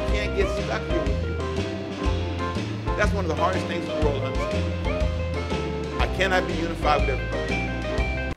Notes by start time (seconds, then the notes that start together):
0.01 C5
0.08 C2 C3 G3 C4 E4 C5, kick, snare, ride
0.26 A#4
0.40 C4 E4 G4 D5 D#5, muted clean electric guitar stroke, kick, snare, ride
0.57 D2 C5, muted clean electric guitar stroke, snare, ride
0.75 A#4
0.89 C3 G3 C4 E4 G4 C5 D#5, kick, snare, ride
1.06 E2 C5, muted clean electric guitar stroke, kick, snare, ride
1.23 A#4
1.38 C4 E4 G4 C5, muted clean electric guitar stroke, snare, ride
1.55 G2 C3 G3 C4 E4, snare, ride
1.88 G4 D5, muted clean electric guitar stroke, snare
1.97 C4 E4 G4 C5
2.02 F3 C4 F4, kick, snare, crash, ride
2.06 F2 A4, snare
2.38 C4 F4 A4 C5, muted clean electric guitar stroke, snare, ride
2.54 A2, muted clean electric guitar stroke, snare, ride
2.86 F3 C4 F4 A4 C5, kick, snare, ride
3.04 F2, muted clean electric guitar stroke, kick, snare, ride
3.36 C4 F4 A4 D5 D#5, muted clean electric guitar stroke, snare, ride
3.53 G2 F3 C4 F4 A4 C5, snare, ride
3.72 C5
3.85 A4 C5 D#5, muted clean electric guitar stroke, snare, ride
3.94 C4 F4 A4 D5
4.02 A2 F3 C4 F4 A4, kick, snare, ride
4.06 C5
4.22 C5
4.35 C4 F4 A4 C5, muted clean electric guitar stroke, muted fingered electric bass stroke, kick, snare, ride
4.40 D#5
4.51 F2 C5, muted clean electric guitar stroke, snare, ride
4.72 C5
4.84 F3 C4 F4 A4 D5 D#5, kick, snare, ride
5.00 E2 C5, muted clean electric guitar stroke, kick, snare, ride
5.19 C5
5.33 C4 F4 A4 D5, muted clean electric guitar stroke, snare, ride
5.50 D2 F3 C4 F4 A4, snare, ride
5.83 A4 C5, muted clean electric guitar stroke, snare, ride
5.92 C4 F4 A4 C5
5.99 C2 C3 C4 E4 G4, kick, snare, ride
6.32 C4 E4 G4 C5, muted clean electric guitar stroke, snare, ride
6.49 G1, muted clean electric guitar stroke, snare, ride
6.81 C3 C4 E4 G4 C5 D#5, kick, snare, ride
6.99 A1 G5, muted clean electric guitar stroke, kick, snare, ride
7.18 C5
7.31 C4 E4 G4 A#4, muted clean electric guitar stroke, snare, ride
7.35 D#5
7.48 A#1 C3 C4 E4 G4 G5, snare, ride
7.68 C5
7.80 G4 C5 D#5, muted clean electric guitar stroke, snare, ride
7.89 C4 E4 G4 A4
7.98 C2 C3 C4 E4 G4 G5, kick, snare, ride
8.17 C5
8.30 C4 E4